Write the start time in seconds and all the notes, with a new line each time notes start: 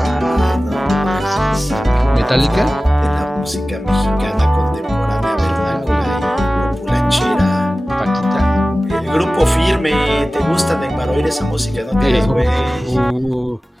Already playing: D2 D3
0.03 D3 B3 D4 F#4
0.19 E3 B3 D4 F#4 G4
0.36 D2 F#3 A3 A4
0.53 B3 D4 F#4
0.69 C#3 B3 D4 E4 F#4
0.86 G1 D3 G3 G4
1.03 F#3 D4 G4 A4 B4
1.18 G3 D4 G4 B4
1.36 G1 D3 A3 D5
1.52 D4 G4 B4
1.70 A2 C#4 D4 G4 B4
1.85 A1 B2 A3 E4
2.00 E4 G4 A4 C#5
2.04 C#3
2.16 B2 D4 G4 A4
2.27 D4
2.31 A1 A2 B2 E3 C#4
2.50 B2 D4 G4 A4 C#5
2.67 C#3 E4 G4 A4 C#5
2.83 D2 D3 F#4
3.02 D4 F#4 A4
3.19 D4 F#4 A4
3.36 D2 A3
3.53 D4 F#4 A4
3.69 D4 F#4 A4
3.86 G1 G3 B3 D4
4.03 A3 C#4 E4 G4 B4
4.17 B3 C#4 D4
4.21 A3 E4 G4 B4
4.37 D2 D3 B3 D4
4.56 E4 G4 B4
4.72 E4 G4 B4
4.82 D4 F#4
4.88 A1 A3 C#4 E4
5.05 E4 A4 C#5
5.22 E4 G4 A4 C#5
5.38 E2 E3 C#4 E4
5.57 E4 A4 C#5
5.73 E4 A4 C#5
5.87 D2 D3 D4 F#4
6.04 B3 D4 F#4 A4
6.20 B3 D4 F#4 A4
6.36 A1 A3 C#4 F#4
6.55 D4 F#4 A4
6.71 D4 F#4 A4
6.86 B1 B2 D4 F#4
7.05 B3 C#4 D4
7.18 F#4 A4
7.23 B3 C#4 D4
7.35 F#2 F#3 D4
7.39 F#4
7.55 B3 C#4 D4
7.73 B3 C#4 D4
7.88 B1 B2 C#4 G4
8.04 G3 B3 D4
8.21 G3 B3 D4
8.38 D2 B2 D4 G4
8.54 G3 B3 D4
8.72 G3 B3 D4
8.89 E2 E3 E4 G#4
9.06 D4 E4 F#4 G#4
9.23 D4 E4 F#4 G#4
9.40 B1 B2 E4 G#4
9.58 D4 E4 G#4
9.76 D4 E4 G#4
9.88 A1 A3 B3 E4
10.06 A3 C#4 G4 A4 C#5
10.25 G4 A4 C#5
10.33 D4 F#4
10.39 E2 E3 C#4 E4
10.58 G4 A4 C#5
10.76 G4 A4 C#5
10.89 D2 D3 D4 F#4
10.97 D4 F#4
11.04 D4 F#4
11.09 F#4 A4
11.13 D4
11.19 D4 F#4
11.24 F#4 A4
11.28 D4
11.35 D4 F#4
11.40 A1 A3 D4 F#4
11.58 D4 F#4 A4
11.73 D4 F#4 A4
11.91 G1 G3 B3
12.08 A3 E4 G4 B4
12.26 A3 E4 G4 B4
12.41 D2 D3 B3
12.57 E4 G4 B4
12.75 E4 G4 B4
12.92 A1 A3 C#4